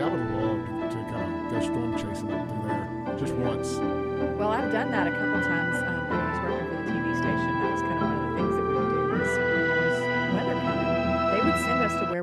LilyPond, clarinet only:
\new Staff \with { instrumentName = "Clarinet" } { \time 4/4 \key e \minor \tempo 4 = 79 a'8 e'2. r8 | g'2 b'2 | a'8 e'2~ e'8 g'4 | b'4. r8 e''2 | }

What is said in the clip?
I would love to, to kind of go storm chasing up through there just Oh, yeah. once. Well, I've done that a couple times um, when I was working for the TV station. That was kind of one of the things that we would do is when there was weather coming, they would send us to where